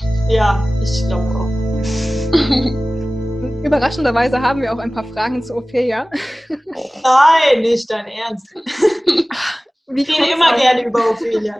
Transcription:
Already playing: A1 A2 C3 A3 A4 C5 E5
0.09 E4
1.73 D4

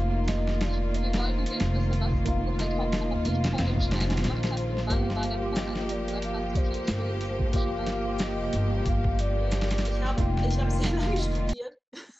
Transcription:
Already playing: F1 D#3 A#3 D#4 F4 F5
0.11 A#3 D#4
0.18 F4
0.28 D#5, snare, closed hi-hat
0.47 snare
0.61 D5, snare, closed hi-hat
0.94 F5, closed hi-hat
1.13 snare, closed hi-hat
1.28 C5
1.46 closed hi-hat
1.60 F1, snare, closed hi-hat
1.93 closed hi-hat
2.12 kick
2.25 A#3 D#4 F4 F5, kick, closed hi-hat
2.59 D#5, snare, closed hi-hat
2.78 A#3 D#4 F4
2.92 snare, closed hi-hat
3.11 D#2
3.25 F1 F5, closed hi-hat
3.44 snare, closed hi-hat
3.58 F1, snare, closed hi-hat
3.77 kick
3.91 C5, snare, closed hi-hat
4.00 snare, closed hi-hat
4.10 snare, closed hi-hat
4.17 snare, closed hi-hat
4.24 A#1, snare, closed hi-hat
4.43 snare, closed hi-hat
4.57 closed hi-hat
4.77 snare
4.89 G1 F3 A#3 F4 G4 F5, kick, closed hi-hat
5.10 snare
5.23 closed hi-hat
5.39 A#3 F4
5.46 G4
5.56 D#5, snare, closed hi-hat, shaker
5.75 snare
5.89 D5, closed hi-hat
6.08 closed hi-hat
6.22 F5, closed hi-hat
6.55 C5, kick, closed hi-hat
6.74 closed hi-hat
6.87 G1, snare, closed hi-hat, shaker
7.21 closed hi-hat
7.39 kick
7.52 A#3 F4 G4 F5, kick, closed hi-hat
7.86 snare, closed hi-hat
8.05 A#3 F4 G4
8.19 D#5, snare, closed hi-hat, shaker
8.39 F1
8.53 G1 D#5, closed hi-hat
8.85 G1 F5, kick, closed hi-hat
9.04 kick
9.19 D5, closed hi-hat
9.52 snare, closed hi-hat, shaker
9.61 snare, closed hi-hat
9.71 snare, closed hi-hat
9.78 snare, closed hi-hat
9.85 closed hi-hat
10.04 snare
10.17 F1 D#3 A#3 D#4 F4 G5, kick, closed hi-hat
10.37 snare
10.51 closed hi-hat
10.67 A#3 D#4
10.73 F4
10.83 F5, snare, closed hi-hat, shaker
11.03 snare
11.16 D#5, closed hi-hat
11.35 closed hi-hat
11.49 closed hi-hat

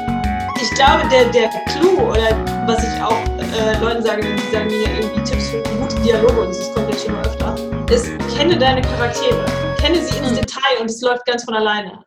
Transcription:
Already playing: A#3 C#4 D#4 G#4 F#5
0.07 F#1 A#3, closed hi-hat
0.23 F#2 G#3, kick, closed hi-hat
0.40 closed hi-hat
0.49 C#6
0.55 B5, muted clean electric guitar stroke, snare, closed hi-hat
0.71 D#2, closed hi-hat
0.87 B1 A#3 C#4 D#4 F#4, kick, closed hi-hat
1.03 A#1 B3 A#5, closed hi-hat
1.18 B1 B3 G#5, closed hi-hat
1.51 muted clean electric guitar stroke, closed hi-hat
1.66 D#2 A#3 C#4 D#4 F#4, closed hi-hat
1.83 snare, closed hi-hat
1.99 C#2 D#4
2.15 muted clean electric guitar stroke, kick, open hi-hat
2.30 A#1 A#3 C#4 D#4 F#4, kick, closed hi-hat
2.46 B1 F#5, muted clean electric guitar stroke, closed hi-hat
2.63 A#3
2.78 D#2 G#3, kick, closed hi-hat
2.94 closed hi-hat
3.09 G#2 A#3 C4 D#4 F#4, muted clean electric guitar stroke, snare, closed hi-hat
3.26 kick, closed hi-hat
3.42 F2 A#3, snare, open hi-hat
3.58 C2 C4, snare, closed hi-hat
3.73 C#2 B3 C#4 D#4 F#4 G#4, kick, closed hi-hat
3.90 closed hi-hat
4.06 D#5, muted clean electric guitar stroke, closed hi-hat
4.21 D#2 B3 D#4 F4 G#4 B4, closed hi-hat
4.28 F#4
4.37 snare, closed hi-hat
4.54 F2 D#4, closed hi-hat
4.69 B4, muted clean electric guitar stroke, open hi-hat
4.85 D#2 B3 C#4 D#4 F4 G#4, kick, closed hi-hat
4.92 F#4
5.01 C#5, muted clean electric guitar stroke, closed hi-hat
5.17 C#2 A#3
5.33 C#3 G#3, kick, closed hi-hat
5.49 closed hi-hat
5.64 F1 A3 C#4 D#4 A4, muted clean electric guitar stroke, snare, closed hi-hat
5.81 F1
5.96 G#1 A3, kick, snare, open hi-hat
6.13 A1 C4, snare, closed hi-hat
6.28 A#1 A#3 C#4 F4 G#4, kick, closed hi-hat
6.61 muted clean electric guitar stroke, closed hi-hat
6.75 C#2 G#3 A#3 C4 F4 G#4, closed hi-hat
6.83 C#4
6.92 snare, closed hi-hat
7.08 A#1 D#4
7.24 muted clean electric guitar stroke, kick, closed hi-hat
7.40 F#1 A#3 C#4 F4 G4, kick, closed hi-hat
7.47 G#4
7.56 muted clean electric guitar stroke, closed hi-hat
7.72 G#1 A#3
7.88 A#1 G#3, kick, closed hi-hat
8.03 D#2, closed hi-hat
8.19 C#2 B3 D#4 F4 A#4, muted clean electric guitar stroke, snare
8.35 C#2, high tom
8.51 B1 A#3, mid tom
8.67 F1 B3, floor tom
8.83 F#1 C#4 D#4 F#4 G#4 A#4 D#5, kick, crash
9.00 closed hi-hat
9.15 C#4 D#4 G#4 A#4 C#5, muted clean electric guitar stroke, closed hi-hat
9.31 F#1 D#4, closed hi-hat
9.47 F1, snare, closed hi-hat
9.63 D#4
9.79 D#5, muted clean electric guitar stroke, kick, closed hi-hat
9.95 C#4, closed hi-hat
10.11 F#1 D#5, muted clean electric guitar stroke, closed hi-hat
10.27 A#3

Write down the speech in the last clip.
ich glaube, der, der Clou oder was ich auch äh, Leuten sage, wenn sie sagen mir irgendwie Tipps für gute Dialoge und das kommt ja schon mal öfter, ist, kenne deine Charaktere. Kenne sie ins mhm. Detail und es läuft ganz von alleine.